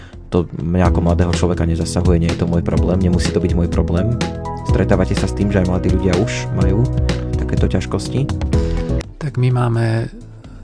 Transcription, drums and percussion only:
0.85 kick loud
0.85 closed hi-hat medium
1.09 closed hi-hat medium
1.21 closed hi-hat soft
1.33 snare loud
1.33 closed hi-hat medium
1.57 closed hi-hat medium
1.81 closed hi-hat medium
2.05 kick medium
2.05 closed hi-hat medium
2.29 snare loud
2.29 closed hi-hat medium
2.53 closed hi-hat medium
2.77 kick loud
2.77 closed hi-hat medium
3.01 closed hi-hat medium
3.13 kick medium
3.13 closed hi-hat soft
3.25 snare loud
3.25 closed hi-hat medium
3.49 kick medium
3.49 closed hi-hat medium
3.73 kick medium
3.73 closed hi-hat medium
3.97 closed hi-hat medium
4.21 snare loud
4.21 closed hi-hat medium
4.45 closed hi-hat medium
4.69 kick loud
4.69 closed hi-hat medium
4.93 closed hi-hat medium
5.05 closed hi-hat soft
5.17 snare loud
5.17 closed hi-hat medium
5.41 closed hi-hat medium
5.65 closed hi-hat medium
5.89 kick medium
5.89 closed hi-hat medium
6.13 snare loud
6.13 closed hi-hat medium
6.37 closed hi-hat medium
6.61 kick loud
6.61 closed hi-hat medium
6.85 closed hi-hat medium
6.97 kick medium
7.09 snare loud
7.09 closed hi-hat medium
7.33 kick medium
7.33 closed hi-hat medium
7.57 kick medium
7.57 closed hi-hat medium
7.82 closed hi-hat medium
8.05 closed hi-hat medium
8.05 high tom soft
8.17 mid tom soft
8.29 closed hi-hat medium
8.29 mid tom medium
8.41 floor tom medium
8.53 kick loud
8.53 closed hi-hat medium
8.53 crash medium
8.77 closed hi-hat medium
8.89 closed hi-hat soft

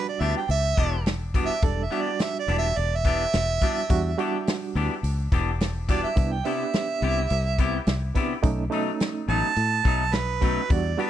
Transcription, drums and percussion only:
0.21 open hi-hat medium
0.50 open hi-hat medium
0.77 kick medium
0.77 open hi-hat medium
1.06 snare loud
1.06 open hi-hat medium
1.34 kick medium
1.34 open hi-hat soft
1.62 kick loud
1.62 open hi-hat medium
1.92 open hi-hat soft
2.19 snare loud
2.19 open hi-hat medium
2.49 open hi-hat medium
2.77 open hi-hat medium
3.05 kick medium
3.05 open hi-hat soft
3.33 snare loud
3.33 open hi-hat medium
3.61 kick medium
3.61 open hi-hat medium
3.90 kick loud
3.90 open hi-hat medium
4.19 open hi-hat medium
4.47 snare loud
4.47 open hi-hat medium
4.76 open hi-hat soft
5.04 open hi-hat medium
5.32 kick medium
5.32 open hi-hat medium
5.60 snare loud
5.60 open hi-hat medium
5.88 kick medium
5.88 open hi-hat medium
6.17 kick loud
6.17 open hi-hat medium
6.45 open hi-hat medium
6.73 snare loud
6.73 open hi-hat medium
7.02 open hi-hat soft
7.30 open hi-hat medium
7.58 kick medium
7.58 open hi-hat medium
7.87 snare loud
7.87 open hi-hat medium
8.15 kick medium
8.15 open hi-hat medium
8.43 kick loud
8.43 open hi-hat medium
8.72 open hi-hat medium
9.00 snare loud
9.00 open hi-hat medium
9.28 open hi-hat soft
9.56 open hi-hat medium
9.85 kick medium
9.85 open hi-hat soft
10.13 snare loud
10.13 open hi-hat medium
10.42 kick medium
10.42 open hi-hat medium
10.70 kick loud
10.70 open hi-hat medium
10.99 open hi-hat medium

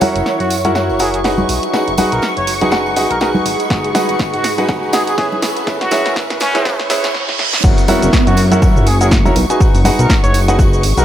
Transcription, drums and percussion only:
0.01 open hi-hat medium
0.01 tambourine medium
0.01 high conga medium
0.16 closed hi-hat medium
0.16 tambourine soft
0.26 snare soft
0.26 tambourine soft
0.40 closed hi-hat medium
0.40 tambourine soft
0.50 open hi-hat loud
0.50 tambourine medium
0.64 closed hi-hat medium
0.64 tambourine soft
0.64 high conga medium
0.75 snare soft
0.75 tambourine medium
0.89 tambourine soft
0.99 open hi-hat loud
0.99 tambourine medium
1.14 closed hi-hat medium
1.14 tambourine soft
1.24 snare medium
1.24 open hi-hat medium
1.24 tambourine soft
1.38 tambourine soft
1.38 high conga medium
1.49 open hi-hat loud
1.49 tambourine medium
1.63 closed hi-hat medium
1.63 tambourine soft
1.74 snare medium
1.74 tambourine medium
1.88 closed hi-hat soft
1.88 tambourine soft
1.98 open hi-hat loud
1.98 tambourine loud
1.98 high conga medium
2.12 closed hi-hat medium
2.12 tambourine soft
2.22 snare medium
2.22 tambourine medium
2.37 closed hi-hat medium
2.37 tambourine soft
2.47 open hi-hat loud
2.47 tambourine medium
2.61 closed hi-hat medium
2.61 tambourine soft
2.61 high conga medium
2.71 snare medium
2.71 tambourine medium
2.86 tambourine soft
2.96 open hi-hat loud
2.96 tambourine medium
3.10 closed hi-hat medium
3.10 tambourine soft
3.21 snare medium
3.21 tambourine medium
3.35 tambourine soft
3.35 high conga loud
3.46 open hi-hat loud
3.46 tambourine medium
3.60 closed hi-hat medium
3.60 tambourine soft
3.70 kick loud
3.70 snare medium
3.70 tambourine medium
3.84 closed hi-hat soft
3.84 tambourine soft
3.95 snare medium
3.95 open hi-hat loud
3.95 tambourine medium
3.95 high conga medium
4.09 closed hi-hat medium
4.09 tambourine soft
4.19 kick loud
4.19 snare medium
4.19 tambourine medium
4.34 closed hi-hat soft
4.34 tambourine soft
4.44 snare medium
4.44 open hi-hat loud
4.44 tambourine medium
4.58 closed hi-hat medium
4.58 tambourine soft
4.58 high conga medium
4.69 kick loud
4.69 snare medium
4.69 tambourine medium
4.83 tambourine soft
4.93 snare medium
4.93 open hi-hat loud
4.93 tambourine loud
5.07 closed hi-hat medium
5.07 tambourine soft
5.18 kick loud
5.18 snare medium
5.18 open hi-hat medium
5.18 tambourine medium
5.32 tambourine soft
5.32 high conga loud
5.42 snare medium
5.42 open hi-hat loud
5.42 tambourine medium
5.56 closed hi-hat medium
5.56 tambourine soft
5.67 kick loud
5.67 snare medium
5.67 tambourine medium
5.81 snare medium
5.81 closed hi-hat soft
5.81 tambourine soft
5.91 snare medium
5.91 open hi-hat loud
5.91 tambourine loud
5.91 high conga medium
6.05 snare medium
6.05 closed hi-hat medium
6.05 tambourine soft
6.16 kick loud
6.16 snare medium
6.16 tambourine medium
6.30 snare medium
6.30 closed hi-hat soft
6.30 tambourine soft
6.40 snare loud
6.40 open hi-hat loud
6.40 tambourine loud
6.55 snare medium
6.55 closed hi-hat medium
6.55 tambourine soft
6.55 high conga medium
6.65 kick loud
6.65 snare loud
6.65 tambourine medium
6.79 snare medium
6.79 tambourine soft
6.90 snare loud
6.90 open hi-hat loud
6.90 tambourine medium
7.04 snare medium
7.04 closed hi-hat medium
7.04 tambourine soft
7.14 snare medium
7.29 snare medium
7.39 snare medium
7.53 snare medium
7.64 kick loud
7.64 crash loud
7.64 tambourine medium
7.64 shaker medium
7.78 closed hi-hat medium
7.78 tambourine soft
7.78 shaker soft
7.88 open hi-hat loud
7.88 tambourine medium
7.88 high conga loud
8.02 closed hi-hat medium
8.02 tambourine soft
8.02 shaker medium
8.13 kick loud
8.13 snare loud
8.13 tambourine medium
8.13 shaker medium
8.27 closed hi-hat medium
8.27 tambourine soft
8.27 shaker soft
8.37 open hi-hat loud
8.37 tambourine loud
8.51 closed hi-hat medium
8.51 tambourine soft
8.51 high conga medium
8.51 shaker medium
8.62 kick loud
8.62 tambourine medium
8.62 shaker medium
8.76 tambourine soft
8.76 shaker soft
8.87 open hi-hat loud
8.87 tambourine medium
9.01 closed hi-hat medium
9.01 tambourine soft
9.01 shaker medium
9.11 kick loud
9.11 snare loud
9.11 tambourine soft
9.11 shaker medium
9.25 tambourine soft
9.25 high conga medium
9.25 shaker soft
9.36 open hi-hat loud
9.36 tambourine medium
9.50 closed hi-hat medium
9.50 tambourine soft
9.50 shaker medium
9.60 kick loud
9.60 tambourine medium
9.60 shaker medium
9.74 open hi-hat medium
9.74 tambourine soft
9.74 shaker soft
9.84 open hi-hat loud
9.84 tambourine loud
9.84 high conga medium
9.99 closed hi-hat medium
9.99 tambourine soft
9.99 shaker medium
10.10 kick loud
10.10 snare loud
10.10 tambourine medium
10.10 shaker medium
10.24 closed hi-hat medium
10.24 tambourine soft
10.24 shaker soft
10.34 open hi-hat loud
10.34 tambourine medium
10.48 closed hi-hat medium
10.48 tambourine soft
10.48 high conga medium
10.48 shaker medium
10.59 kick loud
10.59 tambourine medium
10.59 shaker medium
10.73 tambourine soft
10.73 shaker soft
10.83 open hi-hat loud
10.83 tambourine medium
10.97 closed hi-hat medium
10.97 tambourine soft
10.97 shaker medium

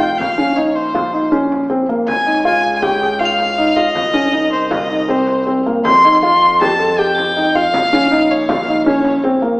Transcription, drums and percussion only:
0.01 frame drum soft
0.20 frame drum medium
0.77 frame drum soft
0.95 frame drum medium
1.33 frame drum soft
1.52 frame drum soft
1.71 frame drum soft
1.89 frame drum soft
2.08 frame drum medium
2.64 frame drum soft
2.82 frame drum medium
3.20 frame drum soft
3.39 frame drum soft
3.58 frame drum soft
3.76 frame drum soft
3.95 frame drum medium
4.71 frame drum medium
5.09 frame drum soft
5.27 frame drum soft
5.85 frame drum medium
6.42 frame drum soft
6.61 frame drum medium
6.99 frame drum soft
7.18 frame drum soft
7.37 frame drum soft
7.55 frame drum soft
7.74 frame drum medium
8.30 frame drum soft
8.49 frame drum medium
8.86 frame drum soft
9.05 frame drum soft
9.24 frame drum soft
9.43 frame drum soft

